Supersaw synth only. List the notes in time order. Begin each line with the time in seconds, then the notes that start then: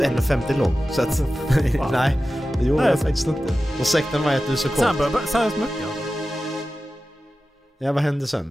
Already playing: D#4 G4 A#4
0.30 D#4 G4 C5
0.53 D#4 G4 A#4
0.65 G4
0.89 D#4 G4 A#4
1.24 D#4 G4 A#4
1.48 D#4 G4 C5
1.59 E4 G4 C5
1.83 E4 G4 C5
2.18 E4 G4 E5
2.42 E4 G4 C5
2.54 E4 G4 C5
2.78 E4 G4 E5
2.89 E4 G4 C5
3.25 E4 G4 A#4
3.48 D#4 G#4 C5